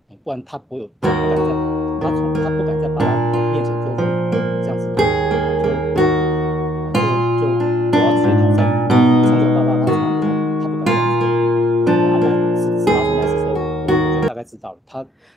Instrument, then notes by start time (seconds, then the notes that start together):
steel-string acoustic guitar
1.03 D#2 D#3 A#3 F#4
1.36 F#4
2.01 D#3
2.35 A#3
3.00 A#2 D4
3.33 F4
3.98 F3
4.32 A#3
4.97 D#2 G#4
5.31 A#3
5.64 A#3
5.96 D#3 F#4
6.94 A#2 F4
7.60 D4
7.92 F#2 D4
8.24 G#2
8.58 A#2
8.90 B2 D#4
9.23 G#3
9.87 D#3 F#4
10.22 G#3
10.86 A#2 F4
11.21 A#3
11.86 F3 D4
12.21 A#3
12.87 D#2 G#4
13.22 A#3
13.55 F#4
13.88 D#3 F#4
14.22 A#3